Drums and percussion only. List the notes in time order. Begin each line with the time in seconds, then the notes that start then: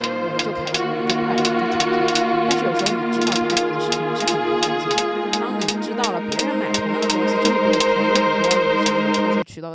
0.04 closed hi-hat
0.39 closed hi-hat
0.67 closed hi-hat
0.74 closed hi-hat
1.10 closed hi-hat
1.38 closed hi-hat
1.45 closed hi-hat
1.80 closed hi-hat
2.08 closed hi-hat
2.15 closed hi-hat
2.51 closed hi-hat
2.79 closed hi-hat
2.86 closed hi-hat
3.21 closed hi-hat
3.27 closed hi-hat
3.32 closed hi-hat
3.36 closed hi-hat
3.50 closed hi-hat
3.57 closed hi-hat
3.92 closed hi-hat
4.20 closed hi-hat
4.28 closed hi-hat
4.63 closed hi-hat
4.91 closed hi-hat
4.98 closed hi-hat
5.33 closed hi-hat
5.61 closed hi-hat
5.68 closed hi-hat
6.04 closed hi-hat
6.32 closed hi-hat
6.39 closed hi-hat
6.74 closed hi-hat
7.02 closed hi-hat
7.10 closed hi-hat
7.45 closed hi-hat
7.73 closed hi-hat
7.80 closed hi-hat
8.15 closed hi-hat
8.44 closed hi-hat
8.51 closed hi-hat
8.86 closed hi-hat
9.14 closed hi-hat